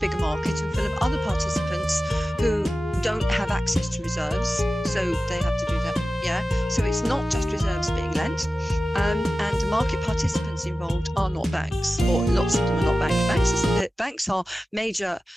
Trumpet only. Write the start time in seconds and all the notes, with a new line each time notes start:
Already playing: G#4
0.33 A#4
0.75 C5
1.03 A#4
1.31 D5
2.39 D#4
2.67 F4
3.21 A#4
4.03 C5
4.32 D5
4.88 C5
5.42 D5
5.98 C5
6.80 D#4
7.61 F4
8.16 A#4
8.44 A#4
12.27 G#4
12.55 A#4
13.10 C5
13.37 A#4